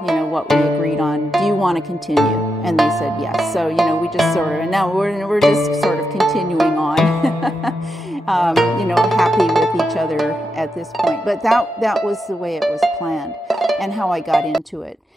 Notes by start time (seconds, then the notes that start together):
0.08 E4
0.50 D3 D4
1.34 F4
2.17 A2 A4
2.79 F4
3.34 F4
3.39 E4
3.79 F4
4.19 E3 E4
5.42 D3 D5
5.83 A#4
6.20 A4
6.60 F4
6.97 E3 E4
8.56 A#2 A#4
8.97 A4
9.04 A4
9.11 A4
9.19 A4
9.26 A4
9.33 A4
9.40 A4
9.49 A4
9.56 A4
9.62 A4
9.79 E4
10.19 D4
10.95 A#5
10.99 A5
11.03 E5 F5
11.51 F5
11.96 E5
12.62 D5
12.82 F5
13.50 E5
13.54 A5 A#5
13.61 E5 F5
13.69 D5
14.33 F5
14.55 E5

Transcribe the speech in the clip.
you know, what we agreed on. Do you want to continue? And they said yes. So, you know, we just sort of, and now we're, we're just sort of continuing on, um, wow. you know, happy with each other at this point. But that, that was the way it was planned and how I got into it.